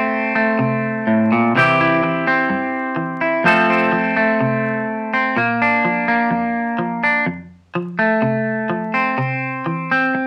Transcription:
Already playing: clean electric guitar A3 C4 F4
0.35 clean electric guitar A3
0.59 clean electric guitar C3
1.07 clean electric guitar A2
1.32 clean electric guitar A#2
1.55 clean electric guitar C3 E3 C4 E4 G4
1.81 clean electric guitar E4
2.03 clean electric guitar E3
2.27 clean electric guitar C4
2.50 clean electric guitar G2
2.96 clean electric guitar E3
3.21 clean electric guitar E4
3.44 clean electric guitar F2 F3 A3 C4 A4
3.70 clean electric guitar C4
3.92 clean electric guitar F3
4.17 clean electric guitar A3
4.41 clean electric guitar C3
5.13 clean electric guitar C4
5.36 clean electric guitar A#2 A#3
5.62 clean electric guitar D4
5.85 clean electric guitar F3
6.08 clean electric guitar A#3
6.31 clean electric guitar F2
6.79 clean electric guitar F3
7.03 clean electric guitar D4
7.26 clean electric guitar F2
7.75 clean electric guitar F3
7.99 clean electric guitar A3
8.22 clean electric guitar C3
8.70 clean electric guitar F3
8.94 clean electric guitar C4
9.18 clean electric guitar C3
9.66 clean electric guitar E3
9.91 clean electric guitar C4
10.15 muted clean electric guitar stroke

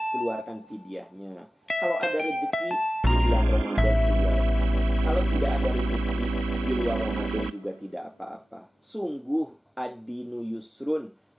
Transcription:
Already playing: electric slide guitar A5
1.70 electric slide guitar E5
2.03 electric slide guitar C5
2.20 electric slide guitar G5
2.53 electric slide guitar E5
2.71 electric slide guitar A5
3.04 fm bass A#1, tonewheel organ G#3 C4 D4 F4, electric slide guitar A#5
3.78 fm bass A1, tonewheel organ G3 B3 C#4 E4, electric slide guitar E5

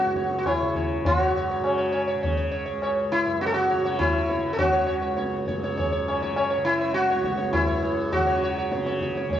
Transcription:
Already playing: tanpura C#2 C#3, sitar F#4 C#5
0.01 tabla te
0.05 tanpura F#2
0.16 sitar C#5, tabla ke
0.31 tabla te
0.38 sitar F#4
0.46 sitar E4 C#5, tabla na, tabla ge
0.61 tanpura C#3
0.75 sitar C#5, tabla ge
1.05 tanpura F#2, sitar F#4, tabla tin, tabla ge
1.19 sitar C#5
1.37 sitar C#5
1.51 sitar C#5
1.60 tanpura C#3, sitar C#5, tabla na
1.78 sitar C#5
1.92 sitar C#5, tabla na
2.08 sitar C#5
2.15 tanpura C#3
2.23 sitar C#5, tabla tin, tabla ge
2.37 sitar C#5
2.52 sitar C#5
2.66 sitar C#5
2.71 tanpura C#2
2.82 sitar C#5, tabla na
3.12 sitar E4
3.26 tanpura F#2, sitar C#5
3.41 sitar F#4, tabla te
3.46 sitar A4
3.54 sitar F#4, tabla te
3.70 sitar C#5, tabla ke
3.81 tanpura C#3
3.85 sitar C#5, tabla te
3.99 sitar E4, tabla na, tabla ge
4.30 sitar C#5, tabla te
4.36 tanpura C#3
4.53 sitar A4
4.59 sitar F#4, tabla tin, tabla ge
4.73 sitar C#5
4.87 tanpura C#2, sitar C#5
5.02 sitar C#5
5.17 sitar C#5, tabla te
5.33 tabla te
5.46 tanpura F#2, sitar C#5, tabla ke
5.64 sitar C#5, tabla te
5.78 sitar C#5, tabla tin, tabla ge
5.92 sitar C#5
6.00 tanpura C#3
6.08 sitar C#5, tabla na
6.23 sitar C#5, tabla ke
6.37 sitar C#5, tabla na
6.50 sitar C#5
6.58 tanpura C#3
6.65 sitar E4
6.81 sitar C#5
6.94 sitar F#4, tabla te
7.10 tanpura C#2, sitar C#5, tabla te
7.24 sitar C#5, tabla ke
7.37 sitar C#5, tabla te
7.53 sitar E4, tabla na, tabla ge
7.66 tanpura F#2, sitar C#5
7.82 sitar C#5, tabla te
8.12 sitar F#4, tabla tin, tabla ge
8.19 tanpura C#3
8.26 sitar C#5
8.43 sitar C#5
8.58 sitar C#5
8.71 tanpura C#3, sitar C#5, tabla te
8.86 sitar C#5, tabla te
9.01 sitar C#5, tabla ke
9.15 sitar C#5, tabla te
9.27 tanpura C#2, tabla tin, tabla ge
9.33 sitar C#5

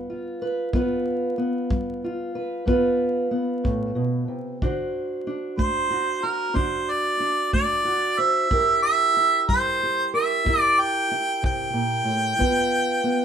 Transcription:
Already playing: steel-string acoustic guitar G3 B3 B4
0.10 steel-string acoustic guitar F4
0.42 steel-string acoustic guitar B4
0.73 steel-string acoustic guitar G2 B3 F4 B4, kick
1.38 steel-string acoustic guitar B3
1.70 steel-string acoustic guitar G3, kick
2.04 steel-string acoustic guitar F4
2.35 steel-string acoustic guitar B4
2.66 steel-string acoustic guitar G2 B3 F4 B4, kick
3.31 steel-string acoustic guitar B3
3.64 steel-string acoustic guitar A2, kick
3.95 steel-string acoustic guitar B2
4.28 steel-string acoustic guitar C3
4.62 steel-string acoustic guitar D3 D4 F#4 C5, kick
5.27 steel-string acoustic guitar D4
5.57 steel-string acoustic guitar A3, harmonica C5, kick
5.90 steel-string acoustic guitar F#4
6.23 steel-string acoustic guitar F#4, harmonica A#4
6.54 steel-string acoustic guitar D3 D4 F#4, harmonica C5, kick
6.90 harmonica D5
7.20 steel-string acoustic guitar D4
7.53 steel-string acoustic guitar A3, harmonica D5, kick
7.85 steel-string acoustic guitar F#4
8.18 steel-string acoustic guitar C5, harmonica E5
8.51 steel-string acoustic guitar C3 E4 G4 A#4, kick
8.83 harmonica E5
9.17 steel-string acoustic guitar E4
9.49 steel-string acoustic guitar G3, harmonica C5, kick
9.83 steel-string acoustic guitar G4
10.14 steel-string acoustic guitar A#4, harmonica E5
10.45 steel-string acoustic guitar C3 E4 G4 A#4, kick
10.60 harmonica D5
10.80 harmonica G5
11.11 steel-string acoustic guitar E4
11.42 steel-string acoustic guitar C3, harmonica G5, kick
11.73 steel-string acoustic guitar A#2
12.05 steel-string acoustic guitar A2
12.38 steel-string acoustic guitar G2 B3 F4 B4, kick
13.04 steel-string acoustic guitar B3

